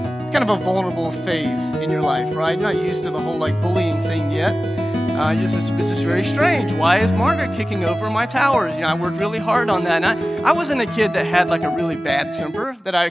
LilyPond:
\new Staff \with { instrumentName = "Nylon-string guitar" } { \time 3/4 \key e \major \tempo 4 = 101 << { r8 dis''8 r2 | r8 fis''8 r2 | r8 e''8 r2 | r8 cis''8 r2 |
r8 e''8 r8 e''8 r8 dis''8 | r8 e''8 r2 | r4 r16 fis''16 r4. | } \\ { b,16 dis'8 dis'16 b'16 dis'16 e'16 dis'16 b'16 dis'16 b16 dis'16 | dis16 fis'8 fis'16 b'16 fis'16 gis'16 fis'16 b'16 fis'16 b16 fis'16 | gis,16 e'8 e'16 b'16 e'16 fis'16 e'16 b'16 e'16 b16 e'16 | a,16 cis'8 cis'16 gis'16 cis'16 dis'16 cis'16 gis'16 cis'16 gis16 cis'16 |
fis,16 e'8 e'16 gis,16 e'8 e'16 b,16 dis'8 dis'16 | e16 e'8 e'16 gis'16 e'16 fis'16 e'16 gis'16 e'16 gis16 e'16 | e16 e''16 gis'16 e'16 e''8 e''16 e'16 e''16 e'16 e''16 gis'16 | } >> }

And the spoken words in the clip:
kind of a vulnerable phase in your life, right? You're not used to the whole like bullying thing yet. Uh, this, is, this is very strange. Why is Margaret kicking over my towers? You know, I worked really hard on that. And I, I wasn't a kid that had like a really bad temper that I